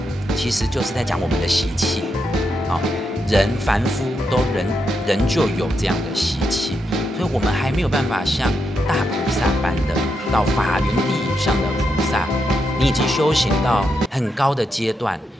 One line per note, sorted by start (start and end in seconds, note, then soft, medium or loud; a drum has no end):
0.00 0.11 B1 medium
0.00 0.11 B3 medium
0.00 0.12 D4 medium
0.00 0.12 G4 medium
0.00 0.12 B4 medium
0.09 0.54 G1 medium
0.09 closed hi-hat medium
0.09 tambourine medium
0.28 0.47 B3 medium
0.28 0.47 D4 medium
0.28 0.47 G4 medium
0.28 0.48 A4 medium
0.28 kick medium
0.28 snare loud
0.28 closed hi-hat medium
0.28 tambourine medium
0.61 0.77 F1 medium
0.61 0.80 A5 medium
0.61 kick medium
0.61 closed hi-hat medium
0.61 tambourine soft
0.80 1.11 B4 medium
0.80 1.11 G5 medium
0.80 snare loud
0.80 closed hi-hat medium
0.80 tambourine medium
0.95 1.10 G1 medium
1.11 1.20 D#1 medium
1.11 1.31 F4 soft
1.11 1.61 D5 medium
1.11 closed hi-hat medium
1.11 tambourine medium
1.21 1.30 E1 medium
1.31 1.59 F1 medium
1.31 1.65 C4 medium
1.31 1.66 E4 medium
1.31 1.66 F4 medium
1.31 1.66 A4 medium
1.31 kick loud
1.31 snare medium
1.31 crash medium
1.31 tambourine medium
1.62 kick medium
1.62 closed hi-hat medium
1.62 tambourine soft
1.73 1.95 F1 medium
1.73 closed hi-hat soft
1.81 2.17 C4 medium
1.81 2.17 E4 medium
1.81 2.17 F4 medium
1.81 2.17 A4 medium
1.81 snare loud
1.81 closed hi-hat medium
1.81 tambourine medium
2.14 2.22 C2 medium
2.14 2.24 A4 medium
2.14 2.24 C5 medium
2.14 closed hi-hat medium
2.14 tambourine medium
2.24 2.32 A1 medium
2.24 2.33 G4 medium
2.24 2.33 B4 medium
2.33 2.61 F1 medium
2.33 2.67 C4 medium
2.33 2.68 E4 medium
2.33 2.68 F4 medium
2.33 2.49 F4 medium
2.33 2.49 A4 medium
2.33 2.68 A4 medium
2.33 kick medium
2.33 snare loud
2.33 closed hi-hat medium
2.33 tambourine medium
2.50 2.74 E4 medium
2.50 2.74 G4 medium
2.64 2.96 F1 medium
2.64 closed hi-hat soft
2.64 tambourine medium
2.74 3.34 D4 medium
2.74 3.33 F4 medium
2.74 snare soft
2.83 3.18 C4 medium
2.83 3.18 E4 medium
2.83 3.18 F4 medium
2.83 3.19 A4 medium
2.83 snare loud
2.83 closed hi-hat medium
2.83 tambourine medium
3.16 3.25 A1 medium
3.16 closed hi-hat medium
3.16 tambourine medium
3.26 3.34 F#1 medium
3.34 3.63 G1 medium
3.34 3.69 C4 medium
3.34 3.69 D4 medium
3.34 3.69 F4 medium
3.34 3.69 G4 medium
3.34 kick loud
3.34 snare medium
3.34 closed hi-hat medium
3.34 tambourine loud
3.51 closed hi-hat medium
3.67 kick medium
3.67 closed hi-hat medium
3.67 tambourine soft
3.76 3.99 G1 medium
3.84 4.20 C4 medium
3.84 4.20 D4 medium
3.84 4.20 F4 medium
3.84 4.20 G4 medium
3.84 snare loud
3.84 closed hi-hat medium
3.84 tambourine loud
4.18 4.26 C2 medium
4.18 4.28 B4 medium
4.18 4.27 D5 medium
4.18 closed hi-hat medium
4.18 tambourine soft
4.28 4.36 A1 medium
4.28 4.37 A4 medium
4.28 4.37 C5 medium
4.36 4.65 G1 medium
4.36 4.71 C4 medium
4.36 4.71 D4 medium
4.36 4.70 F4 medium
4.36 4.68 G4 medium
4.36 4.53 G4 medium
4.36 4.53 B4 medium
4.36 kick medium
4.36 snare loud
4.36 closed hi-hat medium
4.36 tambourine medium
4.53 4.69 F4 medium
4.53 4.69 A4 medium
4.68 5.00 G1 medium
4.68 4.79 E4 medium
4.68 4.88 G4 medium
4.68 4.79 G4 medium
4.68 4.87 E5 medium
4.68 closed hi-hat medium
4.68 tambourine medium
4.80 5.19 D4 medium
4.80 5.19 F4 medium
4.87 5.19 E4 medium
4.87 5.37 C5 medium
4.87 snare loud
4.87 closed hi-hat medium
4.87 tambourine medium
5.19 5.28 A1 loud
5.19 5.79 A3 medium
5.19 5.79 C4 medium
5.19 5.79 E4 medium
5.19 5.79 G4 medium
5.19 kick loud
5.19 closed hi-hat medium
5.19 tambourine medium
5.30 5.38 G#1 loud
5.39 5.67 A1 loud
5.39 snare loud
5.39 closed hi-hat medium
5.39 tambourine loud
5.55 closed hi-hat medium
5.70 kick medium
5.70 closed hi-hat medium
5.70 tambourine soft
5.80 6.02 A1 medium
5.80 closed hi-hat soft
5.89 6.24 A3 medium
5.89 6.25 C4 medium
5.89 6.25 E4 medium
5.89 6.25 G4 medium
5.89 snare loud
5.89 closed hi-hat medium
5.89 tambourine loud
6.22 6.29 E2 medium
6.22 closed hi-hat medium
6.22 tambourine soft
6.30 6.39 C2 medium
6.41 6.75 A3 medium
6.41 6.75 C4 medium
6.41 6.76 E4 medium
6.41 6.75 G4 medium
6.41 kick medium
6.41 snare loud
6.41 closed hi-hat medium
6.41 tambourine medium
6.56 muted picked electric bass stroke soft
6.72 7.03 A1 medium
6.72 closed hi-hat medium
6.72 tambourine medium
6.92 7.27 A3 medium
6.92 7.27 C4 medium
6.92 7.27 E4 medium
6.92 7.28 G4 medium
6.92 snare loud
6.92 closed hi-hat medium
6.92 tambourine medium
7.23 7.32 A1 medium
7.23 closed hi-hat medium
7.23 tambourine medium
7.33 7.42 F#1 medium
7.42 7.70 G1 loud
7.42 7.77 B3 medium
7.42 7.77 D4 medium
7.42 7.77 F4 medium
7.42 7.78 G4 loud
7.42 kick loud
7.42 snare loud
7.42 closed hi-hat medium
7.42 tambourine medium
7.74 kick medium
7.74 closed hi-hat medium
7.74 tambourine soft
7.84 8.06 G1 medium
7.92 8.28 B3 medium
7.92 8.28 D4 medium
7.92 8.28 F4 medium
7.92 8.29 G4 medium
7.92 snare loud
7.92 closed hi-hat medium
7.92 tambourine loud
8.24 8.34 D2 medium
8.24 closed hi-hat medium
8.24 tambourine medium
8.36 8.44 B1 medium
8.44 8.72 G1 medium
8.44 8.79 B3 medium
8.44 8.78 D4 medium
8.44 8.79 F4 medium
8.44 8.79 G4 medium
8.44 kick loud
8.44 snare loud
8.44 closed hi-hat medium
8.44 tambourine medium
8.76 9.06 G1 medium
8.76 8.85 B4 medium
8.76 8.85 D5 medium
8.76 kick medium
8.76 closed hi-hat medium
8.76 tambourine medium
8.86 8.95 G4 medium
8.86 8.95 B4 medium
8.94 9.29 B3 medium
8.94 9.29 D4 medium
8.94 9.29 F4 medium
8.94 9.11 F4 medium
8.94 9.29 G4 medium
8.94 9.11 A4 medium
8.94 snare medium
8.94 tambourine medium
9.11 9.27 E4 medium
9.11 9.27 G4 medium
9.11 snare medium
9.25 9.35 B1 medium
9.25 9.37 E4 medium
9.25 snare medium
9.25 tambourine medium
9.36 9.45 B1 medium
9.36 9.61 B3 medium
9.36 9.61 D4 medium
9.36 snare medium
9.44 9.73 C2 loud
9.44 9.79 G3 loud
9.44 9.79 C4 loud
9.44 9.80 E4 medium
9.44 9.80 G4 loud
9.44 13.47 C5 medium
9.44 13.47 C6 loud
9.44 kick loud
9.44 snare loud
9.44 closed hi-hat medium
9.44 tambourine loud
9.77 10.08 D2 medium
9.77 kick loud
9.77 closed hi-hat medium
9.77 tambourine soft
9.95 10.14 G3 medium
9.95 10.14 C4 medium
9.95 10.14 E4 medium
9.95 10.14 G4 loud
9.95 snare loud
9.95 closed hi-hat medium
9.95 tambourine loud
10.26 10.37 C2 medium
10.26 10.38 G3 medium
10.26 10.38 C4 medium
10.26 10.39 E4 medium
10.26 10.39 G4 medium
10.26 closed hi-hat medium
10.26 tambourine medium
10.38 10.46 C2 medium
10.46 10.75 B1 loud
10.46 10.81 G3 medium
10.46 10.81 C4 medium
10.46 10.81 E4 medium
10.46 10.81 G4 medium
10.46 kick medium
10.46 snare loud
10.46 closed hi-hat medium
10.46 tambourine loud
10.63 closed hi-hat medium
10.78 10.95 C2 medium
10.78 kick medium
10.78 closed hi-hat medium
10.78 tambourine medium
10.88 snare soft
10.96 11.25 C3 loud
10.96 11.31 G3 medium
10.96 11.31 C4 medium
10.96 11.31 E4 medium
10.96 11.32 G4 medium
10.96 snare loud
10.96 closed hi-hat medium
10.96 tambourine medium
11.29 11.46 G1 medium
11.29 closed hi-hat medium
11.29 tambourine medium
11.38 closed hi-hat soft
11.46 11.76 C2 loud
11.46 11.82 G3 loud
11.46 11.82 C4 medium
11.46 11.82 E4 loud
11.46 11.82 G4 loud
11.46 kick loud
11.46 snare loud
11.46 closed hi-hat medium
11.46 tambourine loud
11.79 12.24 D2 medium
11.79 kick medium
11.79 closed hi-hat medium
11.79 tambourine medium
11.98 12.16 G3 medium
11.98 12.17 C4 medium
11.98 12.17 E4 medium
11.98 12.17 G4 medium
11.98 snare loud
11.98 closed hi-hat medium
11.98 tambourine loud
12.29 12.48 C2 medium
12.29 12.41 G3 medium
12.29 12.41 C4 medium
12.29 12.41 E4 medium
12.29 12.41 G4 medium
12.29 12.48 E5 medium
12.29 closed hi-hat medium
12.29 tambourine medium
12.48 12.77 C2 loud
12.48 12.83 G3 medium
12.48 12.84 C4 medium
12.48 12.84 E4 medium
12.48 12.84 G4 medium
12.48 12.79 G5 medium
12.48 kick loud
12.48 snare loud
12.48 closed hi-hat medium
12.48 tambourine loud
12.66 closed hi-hat medium
12.81 13.12 B1 medium
12.81 12.99 G5 medium
12.81 kick medium
12.81 closed hi-hat medium
12.81 tambourine medium
12.91 snare soft
12.97 13.33 G3 medium
12.97 13.33 C4 medium
12.97 13.34 E4 medium
12.97 13.34 G4 loud
12.97 13.29 A5 medium
12.97 snare loud
12.97 closed hi-hat loud
12.97 tambourine medium
13.32 13.40 C2 medium
13.32 13.50 G5 medium
13.32 closed hi-hat medium
13.32 tambourine medium
13.40 13.49 B1 loud
13.50 13.78 C2 loud
13.50 13.85 G3 loud
13.50 13.85 B3 loud
13.50 13.85 D4 loud
13.50 13.85 G4 loud
13.50 14.06 B4 medium
13.50 14.06 B5 loud
13.50 kick loud
13.50 snare loud
13.50 closed hi-hat medium
13.50 tambourine medium
13.82 14.06 D2 medium
13.82 kick medium
13.82 closed hi-hat medium
13.82 tambourine medium
14.01 14.06 G3 medium
14.01 14.06 B3 medium
14.01 14.06 D4 medium
14.01 14.06 G4 medium
14.01 snare loud
14.01 closed hi-hat medium
14.01 tambourine loud